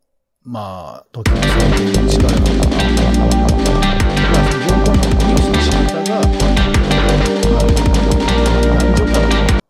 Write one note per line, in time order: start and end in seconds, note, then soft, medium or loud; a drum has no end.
1.26 1.76 G1 loud
1.26 9.60 G3 medium
1.26 9.60 D4 medium
1.26 6.72 G4 medium
1.26 kick loud
1.26 closed hi-hat loud
1.26 ride medium
1.34 snare medium
1.43 1.48 G3 medium
1.43 1.48 D4 medium
1.43 1.48 G4 loud
1.43 closed hi-hat medium
1.43 ride medium
1.60 snare loud
1.60 closed hi-hat medium
1.60 ride medium
1.69 ride soft
1.77 snare medium
1.77 closed hi-hat medium
1.77 ride medium
1.85 snare soft
1.94 2.79 G#1 loud
1.94 closed hi-hat medium
1.94 ride medium
2.11 closed hi-hat medium
2.11 ride medium
2.20 kick loud
2.20 snare soft
2.29 snare loud
2.29 closed hi-hat loud
2.29 ride medium
2.37 kick loud
2.46 snare loud
2.46 closed hi-hat medium
2.46 ride medium
2.54 ride soft
2.63 kick loud
2.63 snare soft
2.63 closed hi-hat medium
2.63 ride medium
2.71 snare medium
2.71 ride medium
2.80 3.99 A#1 medium
2.80 2.85 G3 medium
2.80 2.85 D4 medium
2.80 2.85 G4 loud
2.80 closed hi-hat medium
2.80 ride soft
2.88 snare soft
2.88 ride medium
2.97 snare loud
2.97 closed hi-hat medium
2.97 ride medium
3.14 closed hi-hat medium
3.14 ride medium
3.31 closed hi-hat medium
3.31 ride medium
3.49 kick loud
3.49 closed hi-hat medium
3.49 ride medium
3.57 snare soft
3.65 snare loud
3.65 closed hi-hat loud
3.65 ride medium
3.75 ride soft
3.83 3.88 G3 medium
3.83 3.88 D4 medium
3.83 3.88 G4 loud
3.83 closed hi-hat medium
3.83 ride medium
4.00 4.50 G1 medium
4.00 kick loud
4.00 closed hi-hat medium
4.00 ride medium
4.09 snare medium
4.17 4.22 G3 medium
4.17 4.22 D4 medium
4.17 4.22 G4 loud
4.17 closed hi-hat medium
4.17 ride medium
4.34 snare loud
4.34 closed hi-hat medium
4.34 ride medium
4.43 ride soft
4.51 snare soft
4.51 closed hi-hat medium
4.51 ride medium
4.60 snare soft
4.69 5.53 G#1 loud
4.69 closed hi-hat medium
4.69 ride medium
4.85 closed hi-hat medium
4.85 ride medium
4.94 kick loud
4.94 snare medium
5.03 snare loud
5.03 closed hi-hat loud
5.03 ride medium
5.11 kick loud
5.20 snare loud
5.20 closed hi-hat medium
5.20 ride medium
5.29 ride soft
5.37 kick loud
5.37 snare medium
5.37 closed hi-hat medium
5.37 ride medium
5.46 snare soft
5.54 5.70 D2 loud
5.54 5.59 G3 medium
5.54 5.59 D4 medium
5.54 5.59 G4 loud
5.54 closed hi-hat medium
5.54 ride medium
5.71 5.87 G1 loud
5.71 snare loud
5.71 closed hi-hat medium
5.71 ride medium
5.88 closed hi-hat medium
5.88 ride medium
6.06 closed hi-hat medium
6.06 ride medium
6.23 kick loud
6.23 closed hi-hat medium
6.23 ride medium
6.32 snare soft
6.40 6.73 G1 loud
6.40 snare loud
6.40 closed hi-hat medium
6.40 ride medium
6.48 ride soft
6.57 6.62 G3 medium
6.57 6.62 D4 medium
6.57 6.62 G4 loud
6.57 kick medium
6.57 closed hi-hat medium
6.57 ride medium
6.74 7.24 G1 loud
6.74 9.60 A#4 medium
6.74 kick loud
6.74 closed hi-hat medium
6.74 ride medium
6.83 snare medium
6.91 6.97 G3 medium
6.91 6.97 D4 medium
6.91 6.97 G4 loud
6.91 closed hi-hat medium
6.91 ride medium
7.09 snare loud
7.09 closed hi-hat medium
7.09 ride medium
7.18 ride soft
7.25 snare medium
7.25 closed hi-hat medium
7.25 ride medium
7.35 snare soft
7.43 8.27 G#1 loud
7.43 closed hi-hat medium
7.43 ride medium
7.60 closed hi-hat medium
7.60 ride medium
7.68 kick loud
7.68 snare soft
7.76 snare loud
7.76 closed hi-hat medium
7.76 ride medium
7.86 kick loud
7.94 snare loud
7.94 closed hi-hat medium
7.94 ride medium
8.03 ride soft
8.12 kick loud
8.12 snare soft
8.12 closed hi-hat medium
8.12 ride medium
8.20 snare medium
8.20 ride medium
8.28 9.13 A#1 medium
8.28 8.34 G3 medium
8.28 8.34 D4 medium
8.28 8.34 G4 medium
8.28 closed hi-hat medium
8.28 ride soft
8.37 snare soft
8.37 ride medium
8.46 snare loud
8.46 closed hi-hat medium
8.46 ride medium
8.63 closed hi-hat medium
8.63 ride medium
8.80 closed hi-hat medium
8.80 ride medium
8.97 kick loud
8.97 closed hi-hat medium
8.97 ride medium
9.06 snare soft
9.13 9.36 A1 medium
9.13 snare loud
9.13 closed hi-hat medium
9.13 ride medium
9.23 ride soft
9.31 9.37 G3 medium
9.31 9.37 D4 medium
9.31 9.37 G4 loud
9.31 closed hi-hat medium
9.31 ride medium
9.36 9.47 G#1 medium
9.49 9.60 G1 loud
9.49 kick loud
9.49 closed hi-hat medium
9.49 ride medium